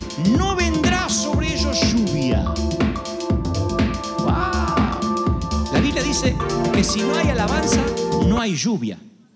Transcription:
Already playing: analog synth pad E4 F4 C5 D5 A5, ambient pad E5 C6
0.00 closed hi-hat
0.10 open hi-hat
0.25 closed hi-hat, high conga, low conga
0.35 kick
0.50 high woodblock
0.59 analog synth bass D2, open hi-hat
0.74 closed hi-hat, low conga
0.84 kick, snare
0.99 closed hi-hat, high woodblock
1.09 open hi-hat, high conga
1.23 closed hi-hat
1.33 kick
1.48 closed hi-hat, low conga
1.58 analog synth bass D2, open hi-hat
1.73 closed hi-hat
1.82 analog synth bass A1, kick, snare
1.97 closed hi-hat
2.06 analog synth bass D1, open hi-hat, low conga
2.22 closed hi-hat
2.31 analog synth bass D2, kick
2.46 ambient pad D6, high woodblock
2.56 analog synth bass D2, open hi-hat
2.71 closed hi-hat, low conga
2.80 kick, snare
2.96 closed hi-hat, high woodblock
3.05 open hi-hat
3.20 closed hi-hat
3.30 kick
3.45 analog synth bass F2, closed hi-hat, low conga
3.54 analog synth bass G2, open hi-hat
3.69 analog synth bass A1, closed hi-hat, high conga
3.79 kick, snare
3.94 closed hi-hat
4.04 open hi-hat
4.18 closed hi-hat, high conga, low conga
4.28 kick
4.43 high woodblock
4.53 analog synth bass D2, open hi-hat
4.68 closed hi-hat, low conga
4.77 kick, snare
4.92 closed hi-hat, high woodblock
5.02 open hi-hat, high conga
5.17 closed hi-hat
5.26 kick
5.41 closed hi-hat, low conga
5.51 analog synth bass D2, open hi-hat
5.66 closed hi-hat
5.75 kick, snare
5.91 analog synth bass A1, closed hi-hat
6.00 analog synth bass A1, open hi-hat, low conga
6.15 analog synth bass A1, closed hi-hat
6.25 analog synth bass G1, ambient pad F3, analog synth pad F4 G4 A#4, kick, shaker
6.40 synth keys A#3 F4 G4 A4, high woodblock, shaker
6.49 analog synth bass G1, ambient pad A#3, open hi-hat, shaker
6.56 vibraphone E5
6.64 synth keys A#3 F4 G4 A4, vibraphone D5, closed hi-hat, low conga, shaker
6.74 ambient pad A5, kick, snare, shaker
6.89 closed hi-hat, high woodblock, shaker
6.98 synth keys A#3 F4 G4 C5, open hi-hat, shaker
7.14 vibraphone D5, closed hi-hat, shaker
7.23 kick, shaker
7.38 analog synth bass A#1, closed hi-hat, low conga, shaker
7.48 analog synth bass C2, synth keys A#3 F4 G4 A4, open hi-hat, shaker
7.63 analog synth bass D1, vibraphone A#4, closed hi-hat, high conga, shaker
7.72 synth keys A#3 F4 G4 A4, vibraphone A#4, kick, snare, shaker
7.87 closed hi-hat
7.97 open hi-hat, shaker
8.12 closed hi-hat, high conga, low conga, shaker
8.22 vibraphone D5, kick, shaker

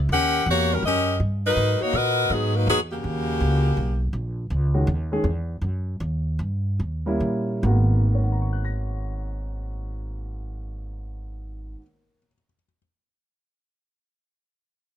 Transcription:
0.09 upright bass D#2, saxophone section C#4 G4
0.13 saxophone section A#4 F#5
0.46 upright bass E2, saxophone section F#4
0.50 saxophone section A#3 G4 C#5
0.73 saxophone section G3 C#4 F#4 A#4
0.82 upright bass F#2, saxophone section C#4 G4 A#4 D#5
1.20 upright bass G2
1.46 saxophone section F#3 D#4 A#4 B4
1.56 upright bass G#2
1.81 saxophone section A#3 D#4 F#4 C#5, muted upright bass stroke
1.93 upright bass A#2, saxophone section F#4 A#4 B4 D#5
2.30 upright bass G#2, saxophone section F#3 B3 D#4 G#4
2.56 saxophone section F#3 A#3 D#4 B4
2.67 upright bass E2, saxophone section F#3 B3 D#4 G#4
2.92 saxophone section C#3 A#3 F#4 G4
3.04 upright bass D#2
3.40 upright bass C#2
3.77 upright bass B1
4.13 upright bass A#1
4.50 upright bass C#2
4.74 grand piano D#3 G#3 C#4 F#4
4.87 upright bass D#2
5.12 grand piano D#3 G#3 C#4 G#4
5.24 upright bass E2
5.61 upright bass F#2
6.00 upright bass D#2
6.39 upright bass G2
6.79 upright bass D#2
7.06 grand piano G3 A#3 C#4 E4
7.20 upright bass A#2
7.63 upright bass G#1, grand piano G#2 D#3 A#3 B3 F#4
8.07 grand piano A#4
8.15 grand piano C#5
8.23 grand piano F#5
8.32 grand piano A#5
8.42 grand piano C#6
8.53 grand piano F#6
8.65 grand piano A#6

